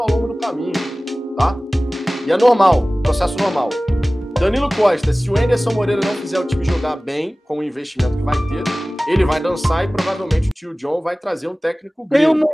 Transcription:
0.07 C4 C#4 F4 G#4 A#4, kick, closed hi-hat
0.42 closed hi-hat
0.58 C4 C#4 F4 G#4
0.74 snare, closed hi-hat
1.06 C4 C#4 F4 G#4, closed hi-hat
1.40 kick, closed hi-hat
1.73 C4 C#4 F4 G#4, kick, closed hi-hat
1.92 snare, closed hi-hat
2.06 C4 C#4 F4 G#4, snare, closed hi-hat
2.38 C4 C#4 F4 G#4, closed hi-hat
2.70 G1 A#3 D4 F4 A4, kick, closed hi-hat
3.05 D5, kick, closed hi-hat
3.22 A#3 D4 F4 A4
3.38 snare, closed hi-hat
3.70 A#4, closed hi-hat
3.88 F1 A#3 D4 F4 A4, kick
4.03 kick, closed hi-hat
4.22 muted upright bass stroke
4.36 G1 C5, kick, closed hi-hat
4.56 closed hi-hat
4.71 snare, closed hi-hat
5.03 B1, kick, closed hi-hat
5.34 A#1 C4 C#4 F4 G#4 A#4, kick, closed hi-hat
5.70 closed hi-hat
5.86 C4 C#4 F4 G#4
6.02 snare, closed hi-hat
6.33 C4 C#4 F4 G#4, closed hi-hat
6.52 C#2, kick
6.68 kick, snare
7.99 G1 A#3 D4 F4 A4, kick, closed hi-hat
8.32 D6, kick, closed hi-hat
8.50 A#3 D4 F4 A4
8.66 snare, closed hi-hat
8.99 A#5, closed hi-hat
9.14 F1 A#3 D4 F4 A4, kick
9.32 closed hi-hat
9.49 muted upright bass stroke
9.64 G1 C6, kick, closed hi-hat
9.99 snare, closed hi-hat
10.31 G#1, kick, closed hi-hat

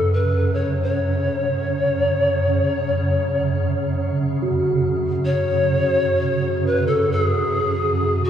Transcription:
Already playing: F#2 C#3 A4
0.14 B4
0.54 C#5
0.83 C#5
4.42 F#4
5.25 C#5
6.67 B4
6.87 A4
7.12 A4
7.23 G#4
8.25 F#4

